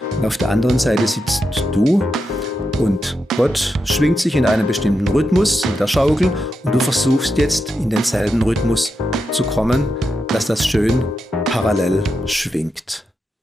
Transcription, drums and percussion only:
0.11 closed hi-hat medium
0.40 kick loud
0.40 closed hi-hat medium
0.70 kick medium
0.70 closed hi-hat loud
0.98 snare loud
0.98 clap loud
0.98 closed hi-hat loud
1.28 kick loud
1.28 closed hi-hat medium
1.42 kick loud
1.57 kick loud
1.57 closed hi-hat medium
1.86 closed hi-hat medium
2.14 snare loud
2.14 clap loud
2.14 closed hi-hat loud
2.44 closed hi-hat medium
2.73 kick loud
2.73 closed hi-hat medium
3.02 closed hi-hat medium
3.31 snare loud
3.31 clap loud
3.31 closed hi-hat loud
3.61 closed hi-hat medium
3.75 kick loud
3.90 kick loud
3.90 closed hi-hat medium
4.19 closed hi-hat medium
4.48 snare loud
4.48 clap loud
4.48 closed hi-hat loud
4.77 closed hi-hat medium
5.06 kick loud
5.06 closed hi-hat medium
5.36 kick medium
5.36 closed hi-hat medium
5.64 snare loud
5.64 clap medium
5.64 closed hi-hat loud
5.94 kick loud
5.94 open hi-hat medium
6.08 kick loud
6.23 kick loud
6.23 closed hi-hat medium
6.52 closed hi-hat medium
6.81 snare loud
6.81 clap loud
6.81 closed hi-hat loud
7.10 closed hi-hat medium
7.39 kick loud
7.39 closed hi-hat medium
7.69 closed hi-hat medium
7.97 snare loud
7.97 clap medium
7.97 closed hi-hat loud
8.27 closed hi-hat medium
8.41 kick loud
8.56 kick loud
8.56 closed hi-hat loud
8.85 closed hi-hat medium
9.14 snare loud
9.14 clap loud
9.14 closed hi-hat loud
9.44 closed hi-hat medium
9.72 kick loud
9.72 closed hi-hat medium
10.02 kick medium
10.02 closed hi-hat medium
10.30 snare loud
10.30 clap loud
10.30 closed hi-hat medium
10.60 kick loud
10.60 closed hi-hat medium
10.74 kick loud
10.89 kick loud
10.89 closed hi-hat loud
11.18 closed hi-hat medium
11.47 snare loud
11.47 clap loud
11.47 closed hi-hat loud
11.76 closed hi-hat medium
12.05 kick loud
12.05 closed hi-hat medium

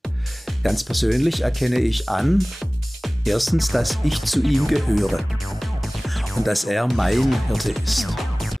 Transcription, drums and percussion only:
0.05 kick loud
0.05 closed hi-hat medium
0.26 closed hi-hat medium
0.26 open hi-hat loud
0.48 kick loud
0.48 snare loud
0.48 closed hi-hat medium
0.68 closed hi-hat medium
0.68 open hi-hat loud
0.90 kick loud
0.90 closed hi-hat medium
1.11 closed hi-hat medium
1.11 open hi-hat loud
1.23 closed hi-hat soft
1.33 kick loud
1.33 snare loud
1.33 closed hi-hat medium
1.54 closed hi-hat medium
1.54 open hi-hat loud
1.66 closed hi-hat soft
1.76 kick loud
1.76 closed hi-hat medium
1.88 closed hi-hat soft
1.97 closed hi-hat medium
1.97 open hi-hat loud
2.19 kick loud
2.19 snare loud
2.19 closed hi-hat medium
2.40 open hi-hat loud
2.40 open hi-hat medium
2.51 snare soft
2.62 kick loud
2.62 closed hi-hat medium
2.73 closed hi-hat soft
2.82 closed hi-hat medium
2.82 open hi-hat loud
2.94 closed hi-hat soft
3.04 kick loud
3.04 snare loud
3.04 closed hi-hat medium
3.25 snare medium
3.25 closed hi-hat medium
3.25 open hi-hat loud
3.47 kick loud
3.47 closed hi-hat medium
3.69 closed hi-hat medium
3.69 open hi-hat loud
3.90 kick loud
3.90 snare loud
3.90 closed hi-hat medium
4.11 closed hi-hat medium
4.11 open hi-hat loud
4.33 kick loud
4.33 closed hi-hat medium
4.54 closed hi-hat medium
4.54 open hi-hat loud
4.66 closed hi-hat soft
4.76 kick loud
4.76 snare loud
4.76 closed hi-hat medium
4.97 closed hi-hat medium
4.97 open hi-hat loud
5.10 closed hi-hat soft
5.19 kick loud
5.19 closed hi-hat medium
5.30 closed hi-hat soft
5.40 closed hi-hat medium
5.40 open hi-hat loud
5.62 kick loud
5.62 snare loud
5.62 closed hi-hat medium
5.83 open hi-hat loud
5.83 open hi-hat medium
5.95 snare soft
6.05 kick loud
6.05 closed hi-hat medium
6.17 closed hi-hat soft
6.26 closed hi-hat medium
6.26 open hi-hat loud
6.37 closed hi-hat soft
6.90 kick loud
6.90 closed hi-hat medium
6.90 crash loud
7.12 closed hi-hat medium
7.12 open hi-hat loud
7.23 closed hi-hat medium
7.33 kick loud
7.33 snare loud
7.33 clap loud
7.33 closed hi-hat medium
7.33 mid tom medium
7.55 closed hi-hat medium
7.55 open hi-hat loud
7.66 closed hi-hat medium
7.76 kick loud
7.76 closed hi-hat medium
7.97 closed hi-hat medium
7.97 open hi-hat loud
7.97 mid tom medium
8.09 closed hi-hat medium
8.09 closed hi-hat soft
8.19 kick loud
8.19 snare loud
8.19 clap loud
8.19 closed hi-hat medium
8.40 closed hi-hat medium
8.40 open hi-hat loud
8.51 closed hi-hat soft
8.51 closed hi-hat medium

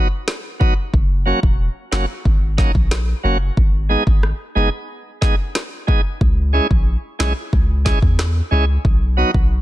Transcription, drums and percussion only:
0.28 cross-stick medium
0.28 snare loud
0.61 kick medium
0.94 kick loud
1.43 kick medium
1.92 cross-stick medium
1.92 snare loud
2.25 kick medium
2.58 kick medium
2.58 snare medium
2.75 kick medium
2.91 cross-stick medium
2.91 snare loud
3.57 kick loud
4.07 kick medium
4.23 cross-stick medium
5.22 kick medium
5.22 snare medium
5.55 cross-stick medium
5.55 snare loud
5.88 kick medium
6.21 kick loud
6.71 kick medium
7.20 cross-stick medium
7.20 snare loud
7.53 kick medium
7.86 kick medium
7.86 snare medium
8.02 kick medium
8.19 cross-stick medium
8.19 snare loud
8.85 kick loud
9.34 kick medium

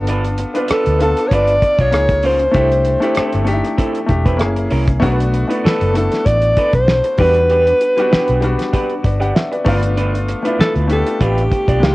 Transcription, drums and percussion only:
0.07 closed hi-hat medium
0.25 closed hi-hat medium
0.38 closed hi-hat medium
0.55 closed hi-hat medium
0.68 cross-stick loud
0.68 closed hi-hat medium
0.86 closed hi-hat medium
1.00 closed hi-hat medium
1.17 cross-stick soft
1.17 closed hi-hat medium
1.31 kick medium
1.31 closed hi-hat medium
1.47 closed hi-hat medium
1.62 kick medium
1.62 closed hi-hat medium
1.79 kick medium
1.79 closed hi-hat soft
1.92 cross-stick medium
1.92 closed hi-hat medium
2.09 kick medium
2.09 closed hi-hat soft
2.23 open hi-hat medium
2.39 closed hi-hat medium
2.54 kick loud
2.54 closed hi-hat medium
2.72 closed hi-hat medium
2.85 closed hi-hat medium
3.02 closed hi-hat medium
3.15 cross-stick loud
3.15 closed hi-hat medium
3.33 closed hi-hat soft
3.47 closed hi-hat medium
3.65 cross-stick soft
3.65 closed hi-hat medium
3.78 kick medium
3.78 closed hi-hat medium
3.95 closed hi-hat medium
4.09 kick medium
4.09 closed hi-hat medium
4.26 kick medium
4.26 closed hi-hat soft
4.39 cross-stick medium
4.39 closed hi-hat medium
4.57 closed hi-hat soft
4.71 open hi-hat medium
4.88 kick medium
4.88 closed hi-hat medium
5.02 kick loud
5.02 closed hi-hat medium
5.20 closed hi-hat medium
5.34 closed hi-hat medium
5.51 closed hi-hat medium
5.66 snare loud
5.81 closed hi-hat soft
5.95 closed hi-hat medium
6.12 snare soft
6.12 closed hi-hat medium
6.26 kick medium
6.26 closed hi-hat medium
6.42 closed hi-hat soft
6.57 kick medium
6.57 closed hi-hat medium
6.73 kick medium
6.73 closed hi-hat soft
6.88 snare medium
7.04 closed hi-hat soft
7.18 kick loud
7.18 open hi-hat medium
7.34 closed hi-hat medium
7.50 closed hi-hat medium
7.67 closed hi-hat medium
7.81 closed hi-hat medium
7.97 closed hi-hat medium
8.13 snare loud
8.28 closed hi-hat soft
8.42 closed hi-hat medium
8.59 snare soft
8.59 closed hi-hat medium
8.74 kick medium
8.74 closed hi-hat medium
8.90 closed hi-hat soft
9.04 kick medium
9.04 closed hi-hat medium
9.22 closed hi-hat soft
9.36 snare medium
9.53 closed hi-hat soft
9.66 kick loud
9.66 open hi-hat medium
9.83 closed hi-hat medium
9.97 closed hi-hat medium
10.15 closed hi-hat medium
10.28 closed hi-hat medium
10.45 closed hi-hat medium
10.61 snare loud
10.75 closed hi-hat medium
10.90 closed hi-hat medium
11.07 closed hi-hat medium
11.21 kick medium
11.21 closed hi-hat medium
11.38 closed hi-hat medium
11.51 kick medium
11.51 closed hi-hat medium
11.68 kick medium
11.68 closed hi-hat soft
11.83 snare medium

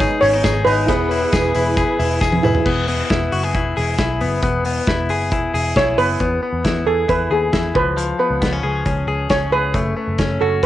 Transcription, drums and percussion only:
0.00 kick loud
0.00 hi-hat pedal medium
0.00 ride soft
0.00 tambourine medium
0.22 open hi-hat medium
0.22 tambourine medium
0.44 kick loud
0.44 snare loud
0.44 ride medium
0.44 tambourine medium
0.67 open hi-hat medium
0.67 tambourine medium
0.88 kick loud
0.88 hi-hat pedal medium
0.88 ride medium
0.88 tambourine soft
1.11 open hi-hat medium
1.11 tambourine soft
1.32 kick loud
1.32 snare loud
1.32 hi-hat pedal medium
1.32 ride medium
1.32 tambourine medium
1.55 open hi-hat medium
1.55 tambourine medium
1.77 kick loud
1.77 hi-hat pedal medium
1.77 ride soft
1.77 tambourine medium
2.00 open hi-hat medium
2.00 tambourine soft
2.21 kick loud
2.21 snare medium
2.21 tambourine medium
2.32 high tom medium
2.43 mid tom medium
2.43 tambourine medium
2.55 floor tom medium
2.66 kick loud
2.66 crash medium
2.88 open hi-hat medium
3.10 kick loud
3.10 snare loud
3.10 closed hi-hat medium
3.32 open hi-hat medium
3.55 kick loud
3.55 closed hi-hat medium
3.77 open hi-hat medium
3.98 kick medium
3.98 snare medium
3.98 closed hi-hat medium
4.21 open hi-hat medium
4.43 kick loud
4.43 closed hi-hat medium
4.65 open hi-hat medium
4.87 kick loud
4.87 snare loud
4.87 closed hi-hat medium
5.09 open hi-hat medium
5.31 kick loud
5.31 closed hi-hat medium
5.54 open hi-hat medium
5.76 kick medium
5.76 snare medium
5.76 closed hi-hat medium
5.98 open hi-hat medium
6.20 kick medium
6.20 closed hi-hat medium
6.64 kick medium
6.64 snare medium
6.64 closed hi-hat medium
7.09 kick medium
7.09 closed hi-hat soft
7.53 kick medium
7.53 snare medium
7.53 closed hi-hat medium
7.75 kick medium
7.97 closed hi-hat medium
8.42 kick loud
8.42 snare medium
8.42 closed hi-hat medium
8.85 kick medium
8.85 closed hi-hat medium
9.29 kick medium
9.29 snare medium
9.29 closed hi-hat medium
9.74 kick loud
9.74 closed hi-hat medium
10.18 kick medium
10.18 snare loud
10.18 closed hi-hat medium

